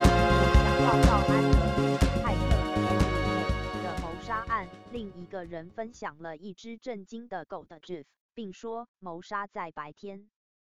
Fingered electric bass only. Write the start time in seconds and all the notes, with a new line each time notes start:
0.05 A#1
0.30 C2
0.54 C#2
0.79 C#3
0.93 C#3
1.04 C#2
1.28 C#3
1.53 C#2
1.78 C#3
2.02 F#1
2.26 G#1
2.76 G#2
2.90 G#2
3.00 G#1
3.25 G#2
3.49 G#1
3.74 G#2
3.98 F1
4.23 F#1
4.47 G#1
4.72 G#2
4.86 G#2
4.96 G#1
5.21 G#2
5.46 G#1
5.70 G#2
5.94 F1
6.19 F#1